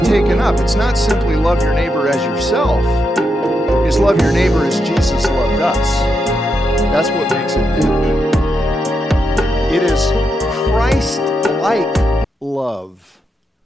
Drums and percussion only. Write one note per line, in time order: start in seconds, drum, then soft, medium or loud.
0.05 closed hi-hat medium
0.57 closed hi-hat medium
1.09 cross-stick loud
1.09 closed hi-hat medium
1.60 closed hi-hat medium
2.13 closed hi-hat medium
3.16 cross-stick loud
3.16 closed hi-hat medium
4.19 kick loud
4.19 closed hi-hat medium
4.19 crash medium
4.71 closed hi-hat medium
4.97 kick loud
5.23 cross-stick loud
5.23 closed hi-hat medium
5.74 closed hi-hat medium
6.27 closed hi-hat medium
6.78 closed hi-hat medium
7.29 cross-stick loud
7.29 closed hi-hat medium
7.82 closed hi-hat medium
8.33 kick loud
8.33 closed hi-hat medium
8.85 closed hi-hat medium
9.11 kick medium
9.37 cross-stick loud
9.37 closed hi-hat medium
9.88 closed hi-hat medium
10.40 closed hi-hat medium
10.92 kick medium
10.92 closed hi-hat medium
11.43 cross-stick loud
11.43 closed hi-hat medium
11.95 kick medium
11.95 closed hi-hat medium